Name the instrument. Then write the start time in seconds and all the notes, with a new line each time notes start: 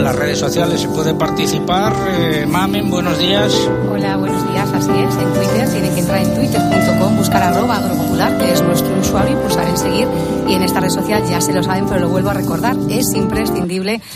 felt piano
Already playing: G1 G2 B4
0.13 G3 F4
0.26 G3
0.43 G3 F4
0.57 D3 A4
0.73 G3 F4
0.89 G3
1.06 G3 F4
1.21 D3 G4
1.37 G3 F4
1.53 G3
1.70 G3 F4
1.85 C2 G4
2.01 G3 E4
2.16 C3 E4
2.31 G3 E4
2.46 G2
2.62 G3 E4
2.77 C3
2.91 G3 E4
3.07 G2 C5
3.22 G3 E4
3.36 C3 B4
3.53 G3 E4 A4
3.66 B1 B4
3.83 G3 D4
3.98 D3
4.13 G3 D4
4.27 B2 A4
4.43 G3 D4
4.57 D3
4.73 G3 D4
4.89 B2 G4
5.05 G3 D4
5.19 D3 B4
5.35 G3 D4 D5
5.48 D2 C5
5.65 F3 D4
5.81 D3
5.95 F3 D4
6.09 A2 D5
6.26 F3 D4
6.41 D3
6.55 F3 D4 F5
6.72 A2 E5
6.87 F3 D4
7.03 D3
7.18 F3 D4
7.32 G1 G2 F5
7.48 G3 B3
7.61 G3
7.77 G3 B3
7.93 D3
8.09 G3 B3
8.23 G3 E5
8.40 G3 B3 C5
8.55 D3 D5
8.73 G3 B3
8.88 G3
9.03 G3 B3
9.19 C2 C5
9.35 G3 C4
9.50 E3 A4
9.66 G3 C4
9.81 G2 B4
9.97 G3 C4
10.13 E3
10.30 G3 C4
10.46 G2 A4
10.63 G3 C4
10.80 E3
10.98 G3 C4
11.14 B1 A4
11.31 G3 D4
11.48 D3
11.64 G3 D4
11.81 B2 G4
11.97 G3 D4
12.16 D3
12.32 G3 D4
12.49 B2
12.66 G3 D4
12.83 D3
13.00 G3 D4
13.15 D2 A4
13.32 A3 D4 G4
13.47 D3 F4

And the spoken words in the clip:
las redes sociales se puede participar. Eh, Mamen, buenos días. Hola, buenos días, así es. En Twitter tienen que entrar en twitter.com, buscar arroba agropopular, que es nuestro usuario, y pulsar en seguir. Y en esta red social ya se lo saben, pero lo vuelvo a recordar, es imprescindible